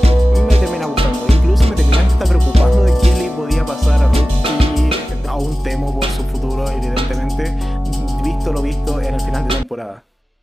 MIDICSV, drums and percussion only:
0, 0, Header, 1, 2, 480
1, 0, Start_track
1, 0, Key_signature, 3, "minor"
1, 0, Tempo, 631579
1, 19, Time_signature, 4, 2, 24, 8
1, 7319, End_track
2, 0, Start_track
2, 0, Title_t, "Drums"
2, 25, Note_on_c, 9, 36, 118
2, 25, Note_on_c, 9, 46, 54
2, 30, Note_on_c, 9, 69, 59
2, 101, Note_off_c, 9, 36, 0
2, 101, Note_off_c, 9, 46, 0
2, 106, Note_off_c, 9, 69, 0
2, 145, Note_on_c, 9, 69, 39
2, 221, Note_off_c, 9, 69, 0
2, 267, Note_on_c, 9, 69, 83
2, 343, Note_off_c, 9, 69, 0
2, 380, Note_on_c, 9, 46, 67
2, 381, Note_on_c, 9, 36, 56
2, 381, Note_on_c, 9, 69, 45
2, 456, Note_off_c, 9, 46, 0
2, 457, Note_off_c, 9, 36, 0
2, 457, Note_off_c, 9, 69, 0
2, 496, Note_on_c, 9, 46, 60
2, 506, Note_on_c, 9, 69, 54
2, 572, Note_off_c, 9, 46, 0
2, 582, Note_off_c, 9, 69, 0
2, 626, Note_on_c, 9, 69, 39
2, 702, Note_off_c, 9, 69, 0
2, 739, Note_on_c, 9, 37, 70
2, 744, Note_on_c, 9, 69, 73
2, 815, Note_off_c, 9, 37, 0
2, 820, Note_off_c, 9, 69, 0
2, 860, Note_on_c, 9, 46, 68
2, 863, Note_on_c, 9, 69, 45
2, 936, Note_off_c, 9, 46, 0
2, 939, Note_off_c, 9, 69, 0
2, 980, Note_on_c, 9, 36, 111
2, 982, Note_on_c, 9, 46, 61
2, 985, Note_on_c, 9, 69, 57
2, 1056, Note_off_c, 9, 36, 0
2, 1058, Note_off_c, 9, 46, 0
2, 1061, Note_off_c, 9, 69, 0
2, 1219, Note_on_c, 9, 36, 101
2, 1228, Note_on_c, 9, 69, 76
2, 1295, Note_off_c, 9, 36, 0
2, 1304, Note_off_c, 9, 69, 0
2, 1341, Note_on_c, 9, 46, 81
2, 1350, Note_on_c, 9, 69, 55
2, 1417, Note_off_c, 9, 46, 0
2, 1426, Note_off_c, 9, 69, 0
2, 1462, Note_on_c, 9, 37, 72
2, 1463, Note_on_c, 9, 46, 57
2, 1538, Note_off_c, 9, 37, 0
2, 1539, Note_off_c, 9, 46, 0
2, 1590, Note_on_c, 9, 69, 55
2, 1593, Note_off_c, 9, 69, 0
2, 1593, Note_on_c, 9, 69, 16
2, 1669, Note_off_c, 9, 69, 0
2, 1673, Note_on_c, 9, 69, 24
2, 1712, Note_off_c, 9, 69, 0
2, 1712, Note_on_c, 9, 69, 80
2, 1752, Note_off_c, 9, 69, 0
2, 1752, Note_on_c, 9, 69, 30
2, 1825, Note_off_c, 9, 69, 0
2, 1825, Note_on_c, 9, 69, 55
2, 1828, Note_on_c, 9, 46, 70
2, 1901, Note_off_c, 9, 69, 0
2, 1904, Note_off_c, 9, 46, 0
2, 1937, Note_on_c, 9, 36, 103
2, 1945, Note_on_c, 9, 46, 58
2, 1949, Note_on_c, 9, 69, 56
2, 2013, Note_off_c, 9, 36, 0
2, 2021, Note_off_c, 9, 46, 0
2, 2025, Note_off_c, 9, 69, 0
2, 2067, Note_on_c, 9, 69, 41
2, 2143, Note_off_c, 9, 69, 0
2, 2182, Note_on_c, 9, 69, 41
2, 2213, Note_off_c, 9, 69, 0
2, 2213, Note_on_c, 9, 69, 43
2, 2242, Note_off_c, 9, 69, 0
2, 2242, Note_on_c, 9, 69, 50
2, 2273, Note_off_c, 9, 69, 0
2, 2273, Note_on_c, 9, 69, 56
2, 2299, Note_on_c, 9, 36, 62
2, 2300, Note_on_c, 9, 46, 73
2, 2302, Note_off_c, 9, 69, 0
2, 2302, Note_on_c, 9, 69, 60
2, 2306, Note_off_c, 9, 69, 0
2, 2306, Note_on_c, 9, 69, 51
2, 2331, Note_off_c, 9, 69, 0
2, 2331, Note_on_c, 9, 69, 69
2, 2362, Note_off_c, 9, 69, 0
2, 2362, Note_on_c, 9, 69, 69
2, 2375, Note_off_c, 9, 36, 0
2, 2376, Note_off_c, 9, 46, 0
2, 2393, Note_off_c, 9, 69, 0
2, 2393, Note_on_c, 9, 69, 73
2, 2425, Note_off_c, 9, 69, 0
2, 2425, Note_on_c, 9, 69, 58
2, 2428, Note_on_c, 9, 46, 62
2, 2501, Note_off_c, 9, 69, 0
2, 2504, Note_off_c, 9, 46, 0
2, 2667, Note_on_c, 9, 69, 92
2, 2743, Note_off_c, 9, 69, 0
2, 2786, Note_on_c, 9, 46, 66
2, 2789, Note_on_c, 9, 69, 49
2, 2862, Note_off_c, 9, 46, 0
2, 2865, Note_off_c, 9, 69, 0
2, 2903, Note_on_c, 9, 46, 62
2, 2909, Note_on_c, 9, 69, 66
2, 2979, Note_off_c, 9, 46, 0
2, 2985, Note_off_c, 9, 69, 0
2, 3018, Note_on_c, 9, 69, 35
2, 3094, Note_off_c, 9, 69, 0
2, 3141, Note_on_c, 9, 36, 53
2, 3145, Note_on_c, 9, 69, 91
2, 3217, Note_off_c, 9, 36, 0
2, 3221, Note_off_c, 9, 69, 0
2, 3261, Note_on_c, 9, 46, 82
2, 3337, Note_off_c, 9, 46, 0
2, 3378, Note_on_c, 9, 37, 55
2, 3379, Note_on_c, 9, 46, 60
2, 3385, Note_on_c, 9, 69, 48
2, 3454, Note_off_c, 9, 37, 0
2, 3455, Note_off_c, 9, 46, 0
2, 3461, Note_off_c, 9, 69, 0
2, 3496, Note_on_c, 9, 36, 107
2, 3496, Note_on_c, 9, 37, 55
2, 3500, Note_on_c, 9, 69, 42
2, 3572, Note_off_c, 9, 36, 0
2, 3572, Note_off_c, 9, 37, 0
2, 3576, Note_off_c, 9, 69, 0
2, 3620, Note_on_c, 9, 69, 96
2, 3696, Note_off_c, 9, 69, 0
2, 3734, Note_on_c, 9, 37, 81
2, 3734, Note_on_c, 9, 46, 76
2, 3746, Note_on_c, 9, 69, 48
2, 3810, Note_off_c, 9, 37, 0
2, 3810, Note_off_c, 9, 46, 0
2, 3822, Note_off_c, 9, 69, 0
2, 3860, Note_on_c, 9, 69, 51
2, 3936, Note_off_c, 9, 69, 0
2, 3984, Note_on_c, 9, 69, 35
2, 4060, Note_off_c, 9, 69, 0
2, 4101, Note_on_c, 9, 69, 64
2, 4132, Note_off_c, 9, 69, 0
2, 4132, Note_on_c, 9, 69, 52
2, 4162, Note_off_c, 9, 69, 0
2, 4162, Note_on_c, 9, 69, 42
2, 4190, Note_off_c, 9, 69, 0
2, 4190, Note_on_c, 9, 69, 36
2, 4219, Note_off_c, 9, 69, 0
2, 4219, Note_on_c, 9, 69, 37
2, 4251, Note_off_c, 9, 69, 0
2, 4251, Note_on_c, 9, 69, 24
2, 4280, Note_off_c, 9, 69, 0
2, 4280, Note_on_c, 9, 69, 20
2, 4311, Note_off_c, 9, 69, 0
2, 4311, Note_on_c, 9, 69, 16
2, 4333, Note_off_c, 9, 69, 0
2, 4333, Note_on_c, 9, 69, 48
2, 4409, Note_off_c, 9, 69, 0
2, 4462, Note_on_c, 9, 69, 35
2, 4538, Note_off_c, 9, 69, 0
2, 4572, Note_on_c, 9, 69, 63
2, 4574, Note_on_c, 9, 37, 67
2, 4648, Note_off_c, 9, 69, 0
2, 4650, Note_off_c, 9, 37, 0
2, 4703, Note_on_c, 9, 69, 41
2, 4779, Note_off_c, 9, 69, 0
2, 4823, Note_on_c, 9, 69, 48
2, 4899, Note_off_c, 9, 69, 0
2, 4941, Note_on_c, 9, 69, 35
2, 5017, Note_off_c, 9, 69, 0
2, 5063, Note_on_c, 9, 69, 77
2, 5139, Note_off_c, 9, 69, 0
2, 5184, Note_on_c, 9, 69, 37
2, 5260, Note_off_c, 9, 69, 0
2, 5294, Note_on_c, 9, 37, 58
2, 5304, Note_on_c, 9, 69, 45
2, 5370, Note_off_c, 9, 37, 0
2, 5380, Note_off_c, 9, 69, 0
2, 5420, Note_on_c, 9, 69, 33
2, 5496, Note_off_c, 9, 69, 0
2, 5545, Note_on_c, 9, 69, 78
2, 5621, Note_off_c, 9, 69, 0
2, 5663, Note_on_c, 9, 69, 44
2, 5739, Note_off_c, 9, 69, 0
2, 5783, Note_on_c, 9, 69, 52
2, 5859, Note_off_c, 9, 69, 0
2, 5967, Note_on_c, 9, 69, 33
2, 6024, Note_off_c, 9, 69, 0
2, 6024, Note_on_c, 9, 69, 71
2, 6100, Note_off_c, 9, 69, 0
2, 6140, Note_on_c, 9, 69, 43
2, 6216, Note_off_c, 9, 69, 0
2, 6264, Note_on_c, 9, 69, 49
2, 6340, Note_off_c, 9, 69, 0
2, 6387, Note_on_c, 9, 69, 33
2, 6463, Note_off_c, 9, 69, 0
2, 6508, Note_on_c, 9, 69, 68
2, 6584, Note_off_c, 9, 69, 0
2, 6623, Note_on_c, 9, 69, 38
2, 6699, Note_off_c, 9, 69, 0
2, 6741, Note_on_c, 9, 69, 54
2, 6817, Note_off_c, 9, 69, 0
2, 6865, Note_on_c, 9, 69, 36
2, 6941, Note_off_c, 9, 69, 0
2, 6985, Note_on_c, 9, 69, 72
2, 7061, Note_off_c, 9, 69, 0
2, 7098, Note_on_c, 9, 69, 41
2, 7174, Note_off_c, 9, 69, 0
2, 7218, Note_on_c, 9, 37, 57
2, 7224, Note_on_c, 9, 69, 50
2, 7294, Note_off_c, 9, 37, 0
2, 7300, Note_off_c, 9, 69, 0
2, 7319, End_track
0, 0, End_of_file